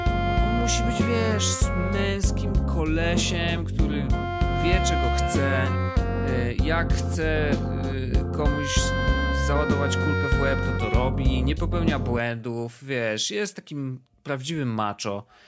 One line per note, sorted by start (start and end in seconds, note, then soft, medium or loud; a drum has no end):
0.00 0.96 F4 loud
0.06 0.32 F#1 medium
0.06 0.62 C#3 medium
0.06 0.62 F3 medium
0.06 0.62 G#3 medium
0.06 0.62 A#3 medium
0.06 kick medium
0.06 closed hi-hat medium
0.37 0.89 A#1 medium
0.37 kick medium
0.37 closed hi-hat medium
0.68 closed hi-hat medium
0.84 1.39 C#3 medium
0.84 1.39 F3 medium
0.84 1.40 G#3 medium
0.84 1.39 A#3 medium
0.99 1.51 F#2 medium
0.99 1.33 C#4 medium
0.99 snare medium
0.99 closed hi-hat medium
1.30 1.62 C4 medium
1.30 closed hi-hat medium
1.61 2.13 F#1 medium
1.61 2.06 C#3 medium
1.61 2.06 F3 medium
1.61 2.06 G#3 medium
1.61 2.06 A#3 medium
1.61 2.05 C#4 medium
1.61 kick loud
1.61 closed hi-hat medium
1.92 closed hi-hat medium
2.23 2.50 F#1 medium
2.23 2.79 C#3 medium
2.23 2.79 F3 medium
2.23 2.79 G#3 medium
2.23 2.79 C4 medium
2.23 kick loud
2.23 closed hi-hat medium
2.55 2.81 C#2 medium
2.55 kick medium
2.55 closed hi-hat medium
2.86 3.79 F#1 medium
2.86 closed hi-hat medium
3.01 3.57 C#3 medium
3.01 3.57 F3 medium
3.01 3.57 G#3 medium
3.01 3.57 A#3 medium
3.17 snare medium
3.17 closed hi-hat medium
3.48 snare soft
3.48 closed hi-hat medium
3.79 4.10 C#2 medium
3.79 4.23 C#3 medium
3.79 4.24 F3 medium
3.79 4.24 G#3 medium
3.79 4.24 A#3 medium
3.79 kick medium
3.79 snare soft
3.79 closed hi-hat medium
4.10 4.36 F#1 medium
4.10 5.37 F4 loud
4.10 kick medium
4.10 closed hi-hat medium
4.41 4.67 F#1 medium
4.41 4.97 C#3 medium
4.41 4.97 F3 medium
4.41 4.97 A#3 medium
4.41 4.97 C4 medium
4.41 kick medium
4.41 closed hi-hat medium
4.72 5.24 C#2 medium
4.72 kick medium
4.72 closed hi-hat medium
5.04 closed hi-hat medium
5.19 5.75 C#3 medium
5.19 5.75 F3 medium
5.19 5.75 A#3 medium
5.19 5.75 C5 medium
5.34 5.86 F#2 loud
5.34 5.68 C#4 medium
5.34 snare medium
5.34 closed hi-hat medium
5.66 5.98 C4 medium
5.66 closed hi-hat medium
5.96 6.48 F#1 medium
5.96 6.41 C#3 medium
5.96 6.41 F3 medium
5.96 6.43 A#3 medium
5.96 6.41 A#3 medium
5.96 6.42 C4 medium
5.96 kick loud
5.96 snare soft
5.96 closed hi-hat medium
6.28 closed hi-hat medium
6.59 6.85 F#1 medium
6.59 7.15 C#3 medium
6.59 7.15 F3 medium
6.59 7.15 A#3 medium
6.59 7.15 C4 medium
6.59 kick medium
6.59 closed hi-hat medium
6.90 7.16 F2 medium
6.90 kick medium
6.90 snare soft
6.90 closed hi-hat soft
7.21 8.15 F#1 medium
7.21 closed hi-hat medium
7.36 7.92 C#3 medium
7.36 7.92 F3 medium
7.36 7.92 A#3 medium
7.36 7.92 C4 loud
7.52 snare medium
7.52 closed hi-hat medium
7.83 closed hi-hat medium
8.14 8.46 F2 medium
8.14 8.59 C#3 medium
8.14 8.59 F3 medium
8.14 8.59 A#3 medium
8.14 8.59 C4 medium
8.14 kick loud
8.14 closed hi-hat medium
8.46 8.71 F#1 medium
8.46 9.51 C5 loud
8.46 kick medium
8.46 closed hi-hat medium
8.76 9.03 F#1 medium
8.76 9.32 C#3 medium
8.76 9.32 F3 medium
8.76 9.32 A#3 medium
8.76 9.32 C4 medium
8.76 kick medium
8.76 closed hi-hat medium
9.08 9.59 C#2 loud
9.08 kick medium
9.08 snare soft
9.08 closed hi-hat medium
9.39 closed hi-hat medium
9.55 10.10 C#3 medium
9.55 10.10 F3 medium
9.55 10.10 A#3 medium
9.55 10.10 C4 medium
9.55 10.75 A#4 loud
9.70 10.22 F#2 loud
9.70 snare loud
9.70 closed hi-hat medium
10.01 closed hi-hat medium
10.32 10.84 F#1 medium
10.32 10.77 C#3 medium
10.32 10.77 F3 medium
10.32 10.77 A#3 medium
10.32 10.77 C4 medium
10.32 kick medium
10.32 closed hi-hat medium
10.63 closed hi-hat medium
10.79 11.08 F#4 medium
10.94 11.20 F#1 medium
10.94 11.50 C#3 medium
10.94 11.50 F3 medium
10.94 11.50 G#3 medium
10.94 11.50 A#3 medium
10.94 kick loud
10.94 closed hi-hat medium
11.25 11.51 C#2 medium
11.25 kick medium
11.25 closed hi-hat medium
11.57 12.18 F#1 medium
11.57 closed hi-hat soft
11.72 12.18 C#3 medium
11.72 12.18 F3 medium
11.72 12.18 G#3 medium
11.72 12.18 A#3 medium
11.88 snare medium
11.88 closed hi-hat medium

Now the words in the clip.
On musi być, wiesz, męskim kolesiem, który wie, czego chce, Y, jak chce y, komuś załadować kulkę w łeb, to to robi, nie popełnia błędów, wiesz, jest takim prawdziwym macho.